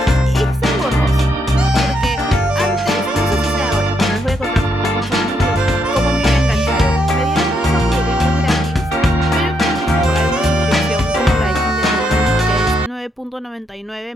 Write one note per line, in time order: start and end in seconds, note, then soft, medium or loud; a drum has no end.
0.00 0.34 C5 medium
0.07 0.80 C2 medium
0.07 0.23 C3 medium
0.07 0.23 D#3 medium
0.07 0.22 A#3 medium
0.07 0.22 D4 medium
0.07 kick loud
0.07 closed hi-hat medium
0.23 muted clean electric guitar stroke soft
0.35 0.51 C3 medium
0.35 0.51 D#3 medium
0.35 0.50 A#3 medium
0.35 0.50 D4 medium
0.35 closed hi-hat medium
0.51 muted clean electric guitar stroke soft
0.62 0.79 C3 medium
0.62 0.79 D#3 medium
0.62 0.75 A#3 loud
0.62 0.78 A#3 loud
0.62 0.75 D4 medium
0.62 0.78 D4 medium
0.62 0.75 D#4 medium
0.62 0.76 G4 loud
0.62 snare medium
0.62 closed hi-hat medium
0.78 1.68 A#3 medium
0.78 1.68 D4 medium
0.78 1.68 D#4 medium
0.78 1.68 G4 medium
0.78 muted clean electric guitar stroke soft
0.78 snare soft
0.78 closed hi-hat soft
0.91 1.05 C2 medium
0.91 1.07 C3 medium
0.91 1.07 D#3 medium
0.91 1.07 A#3 medium
0.91 1.06 D4 medium
0.91 closed hi-hat medium
1.07 1.31 C2 medium
1.07 muted clean electric guitar stroke soft
1.07 closed hi-hat soft
1.19 muted clean electric guitar stroke soft
1.19 closed hi-hat medium
1.35 muted fingered electric bass stroke soft
1.47 2.21 C2 medium
1.47 muted clean electric guitar stroke soft
1.47 closed hi-hat medium
1.57 1.96 G5 loud
1.74 1.91 C3 medium
1.74 1.90 D#3 medium
1.74 1.90 A#3 medium
1.74 1.89 D4 medium
1.74 snare loud
1.74 closed hi-hat medium
1.90 muted clean electric guitar stroke soft
1.95 2.16 A#5 medium
2.02 muted clean electric guitar stroke soft
2.02 kick medium
2.02 closed hi-hat medium
2.14 2.31 D4 medium
2.14 2.35 G5 medium
2.19 2.30 D#3 soft
2.19 2.31 A#3 medium
2.19 2.30 A#3 soft
2.19 2.31 D4 medium
2.19 2.31 D#4 medium
2.19 2.32 G4 medium
2.19 closed hi-hat soft
2.31 3.05 G1 loud
2.31 2.47 G3 medium
2.31 2.47 A#3 medium
2.31 2.46 F4 medium
2.31 2.45 A4 medium
2.31 2.53 F5 loud
2.31 kick loud
2.31 closed hi-hat medium
2.47 muted clean electric guitar stroke soft
2.52 2.71 D5 medium
2.59 2.75 G3 medium
2.59 2.75 A#3 medium
2.59 2.74 F4 medium
2.59 2.74 A4 medium
2.59 closed hi-hat medium
2.69 2.89 F5 medium
2.75 muted clean electric guitar stroke soft
2.75 snare soft
2.87 3.03 G3 medium
2.87 3.00 A#3 medium
2.87 3.03 A#3 medium
2.87 3.00 D4 medium
2.87 3.00 F4 medium
2.87 3.02 F4 medium
2.87 3.00 A4 medium
2.87 3.01 A4 medium
2.87 3.06 D5 medium
2.87 snare medium
2.87 closed hi-hat medium
3.03 3.93 A#3 medium
3.03 3.93 D4 medium
3.03 3.93 F4 medium
3.03 3.93 A4 medium
3.03 4.15 D5 loud
3.03 muted clean electric guitar stroke soft
3.15 3.29 G1 loud
3.15 3.31 G3 medium
3.15 3.31 A#3 medium
3.15 3.31 F4 medium
3.15 3.30 A4 medium
3.15 closed hi-hat medium
3.31 3.67 D2 medium
3.31 muted clean electric guitar stroke medium
3.31 closed hi-hat soft
3.43 muted clean electric guitar stroke soft
3.43 closed hi-hat medium
3.71 4.45 G1 loud
3.71 muted clean electric guitar stroke soft
3.71 closed hi-hat medium
3.99 4.15 G3 medium
3.99 4.16 A#3 medium
3.99 4.15 F4 medium
3.99 4.14 A4 medium
3.99 snare loud
3.99 closed hi-hat medium
4.15 muted clean electric guitar stroke soft
4.15 closed hi-hat soft
4.28 muted clean electric guitar stroke soft
4.28 kick medium
4.28 closed hi-hat medium
4.43 5.00 A#3 medium
4.43 4.60 A#3 soft
4.43 5.00 D4 medium
4.43 5.00 F4 medium
4.43 4.59 F4 soft
4.43 4.59 A4 medium
4.43 5.00 A4 medium
4.43 closed hi-hat soft
4.56 5.29 G1 medium
4.56 kick loud
4.56 closed hi-hat medium
4.71 muted clean electric guitar stroke medium
4.84 4.99 G3 medium
4.84 5.00 A#3 medium
4.84 4.99 F4 loud
4.84 4.99 A4 loud
4.84 closed hi-hat medium
5.00 muted clean electric guitar stroke soft
5.00 snare soft
5.11 5.28 G3 medium
5.11 5.24 A#3 loud
5.11 5.28 A#3 medium
5.11 5.24 D4 medium
5.11 5.24 F4 medium
5.11 5.27 F4 medium
5.11 5.26 A4 medium
5.11 5.24 A#4 loud
5.11 snare loud
5.11 closed hi-hat medium
5.27 6.17 A#3 medium
5.27 6.17 D4 medium
5.27 6.17 F4 medium
5.27 6.17 A4 medium
5.27 closed hi-hat soft
5.39 5.53 G1 medium
5.39 5.55 G3 medium
5.39 5.56 A#3 medium
5.39 5.55 F4 medium
5.39 5.54 A4 medium
5.39 5.55 F5 medium
5.39 kick medium
5.39 closed hi-hat medium
5.55 5.80 G1 medium
5.55 5.83 C5 medium
5.55 muted clean electric guitar stroke soft
5.55 closed hi-hat soft
5.68 muted clean electric guitar stroke soft
5.68 kick medium
5.68 closed hi-hat medium
5.84 6.70 D5 loud
5.84 muted fingered electric bass stroke soft
5.96 6.21 A#1 medium
5.96 muted clean electric guitar stroke soft
5.96 closed hi-hat medium
6.23 6.49 C2 medium
6.23 6.39 G3 medium
6.23 6.40 A#3 medium
6.23 6.39 F4 medium
6.23 6.38 A4 medium
6.23 snare loud
6.23 closed hi-hat medium
6.39 muted clean electric guitar stroke soft
6.52 6.77 D2 medium
6.52 muted clean electric guitar stroke soft
6.52 open hi-hat medium
6.67 6.80 A#3 medium
6.67 6.79 A#3 soft
6.67 6.80 D4 medium
6.67 6.80 F4 medium
6.67 6.81 F4 soft
6.67 6.80 A4 medium
6.67 6.99 A#4 medium
6.67 closed hi-hat soft
6.79 7.53 D#2 medium
6.79 6.95 D#3 medium
6.79 6.96 A#3 medium
6.79 6.96 C#4 medium
6.79 11.23 D#4 medium
6.79 6.95 G4 medium
6.79 11.23 A#4 medium
6.79 11.23 G5 medium
6.79 kick loud
6.79 closed hi-hat medium
6.96 7.54 G4 medium
6.96 muted clean electric guitar stroke soft
7.08 7.24 D#3 medium
7.08 7.24 A#3 medium
7.08 7.23 C#4 medium
7.08 7.22 G4 medium
7.08 closed hi-hat medium
7.24 muted clean electric guitar stroke soft
7.35 7.51 D#3 medium
7.35 7.48 A#3 medium
7.35 7.52 A#3 medium
7.35 7.48 C#4 medium
7.35 7.51 C#4 medium
7.35 7.48 F4 medium
7.35 7.48 G4 medium
7.35 7.50 G4 medium
7.35 snare loud
7.35 closed hi-hat medium
7.51 8.41 A#3 medium
7.51 8.41 C#4 medium
7.51 8.41 F4 medium
7.51 8.41 G4 medium
7.51 7.95 A#4 medium
7.51 muted clean electric guitar stroke soft
7.64 7.78 D#2 medium
7.64 7.79 D#3 medium
7.64 7.80 A#3 medium
7.64 7.79 C#4 medium
7.64 7.78 G4 medium
7.64 closed hi-hat medium
7.79 8.15 A#1 medium
7.79 muted clean electric guitar stroke soft
7.79 closed hi-hat soft
7.91 8.47 G4 loud
7.91 muted clean electric guitar stroke soft
7.91 closed hi-hat medium
8.20 8.93 D#2 medium
8.20 muted clean electric guitar stroke soft
8.20 closed hi-hat medium
8.48 8.63 D#3 medium
8.48 8.64 A#3 medium
8.48 8.63 C#4 medium
8.48 8.63 G4 medium
8.48 snare loud
8.48 closed hi-hat loud
8.64 muted clean electric guitar stroke soft
8.64 closed hi-hat soft
8.75 muted clean electric guitar stroke soft
8.75 kick medium
8.75 closed hi-hat medium
8.91 9.48 A#3 medium
8.91 9.08 A#3 medium
8.91 9.48 C#4 medium
8.91 9.08 C#4 medium
8.91 9.48 F4 medium
8.91 9.07 G4 medium
8.91 9.48 A#4 loud
8.91 closed hi-hat soft
9.04 9.76 D#2 loud
9.04 kick loud
9.04 closed hi-hat medium
9.20 muted clean electric guitar stroke soft
9.20 snare soft
9.32 9.47 D#3 medium
9.32 9.48 A#3 loud
9.32 9.47 C#4 loud
9.32 9.46 G4 loud
9.32 closed hi-hat medium
9.48 muted clean electric guitar stroke soft
9.59 9.75 D#3 medium
9.59 9.72 A#3 medium
9.59 9.75 A#3 medium
9.59 9.72 C#4 medium
9.59 9.75 C#4 loud
9.59 9.72 F4 medium
9.59 9.74 G4 medium
9.59 9.72 A#4 loud
9.59 snare loud
9.59 closed hi-hat medium
9.75 10.64 C#3 medium
9.75 10.64 A#3 medium
9.75 10.64 F4 medium
9.75 10.64 G4 medium
9.75 muted clean electric guitar stroke soft
9.75 snare soft
9.75 closed hi-hat soft
9.87 10.01 D#2 loud
9.87 10.03 D#3 medium
9.87 10.03 A#3 medium
9.87 10.03 C#4 medium
9.87 10.02 G4 medium
9.87 10.06 F5 medium
9.87 closed hi-hat medium
10.03 10.27 D#2 medium
10.03 10.31 C5 loud
10.03 muted clean electric guitar stroke medium
10.03 closed hi-hat soft
10.15 muted clean electric guitar stroke soft
10.15 closed hi-hat medium
10.32 11.18 D5 loud
10.32 muted fingered electric bass stroke soft
10.43 11.16 D#2 medium
10.43 muted clean electric guitar stroke soft
10.43 closed hi-hat medium
10.71 10.87 D#3 medium
10.71 10.87 A#3 medium
10.71 10.87 C#4 medium
10.71 10.86 G4 medium
10.71 snare loud
10.71 closed hi-hat medium
10.87 muted clean electric guitar stroke soft
10.99 muted clean electric guitar stroke soft
10.99 kick medium
10.99 closed hi-hat medium
11.14 11.27 A#3 medium
11.14 11.27 A#3 soft
11.14 11.27 C#4 medium
11.14 11.28 C#4 soft
11.14 11.27 F4 medium
11.14 11.27 G4 medium
11.14 11.46 C5 medium
11.14 closed hi-hat soft
11.27 12.00 D2 loud
11.27 11.43 D3 medium
11.27 11.43 C4 medium
11.27 11.42 D#4 medium
11.27 11.41 F#4 medium
11.27 12.86 C5 medium
11.27 12.86 D#5 medium
11.27 12.86 F#5 medium
11.27 kick loud
11.27 closed hi-hat medium
11.42 12.01 F#4 medium
11.42 muted clean electric guitar stroke soft
11.55 11.71 D3 medium
11.55 11.71 C4 medium
11.55 11.70 D#4 medium
11.55 11.69 F#4 medium
11.55 closed hi-hat medium
11.71 muted clean electric guitar stroke soft
11.82 11.99 D3 medium
11.82 11.95 C4 medium
11.82 11.99 C4 medium
11.82 11.95 D#4 medium
11.82 11.98 D#4 medium
11.82 11.95 F#4 medium
11.82 11.97 F#4 medium
11.82 11.96 A4 medium
11.82 snare loud
11.82 closed hi-hat medium
11.97 12.86 C4 medium
11.97 12.86 D#4 medium
11.97 12.86 F#4 medium
11.97 12.86 A4 medium
11.97 12.41 C5 loud
11.97 muted clean electric guitar stroke soft
12.10 12.25 D2 loud
12.10 12.26 D3 medium
12.10 12.26 C4 medium
12.10 12.26 D#4 medium
12.10 12.25 F#4 medium
12.10 closed hi-hat medium
12.26 12.62 A1 medium
12.26 muted clean electric guitar stroke soft
12.26 closed hi-hat soft
12.39 12.86 F#4 loud
12.39 muted clean electric guitar stroke soft
12.39 closed hi-hat medium
12.56 snare soft
12.67 12.86 D2 medium
12.67 muted clean electric guitar stroke soft
12.67 closed hi-hat medium